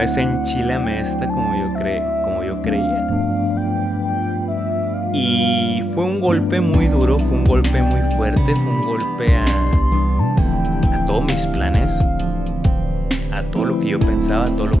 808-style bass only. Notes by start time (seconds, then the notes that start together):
6.74 C2
7.19 B1
7.46 C2
8.10 B1
8.37 C3
9.28 B1
9.73 C2
10.19 C3
10.38 D1
10.83 D1
11.55 D2
11.74 D1
12.65 D1
14.01 D1
14.73 D1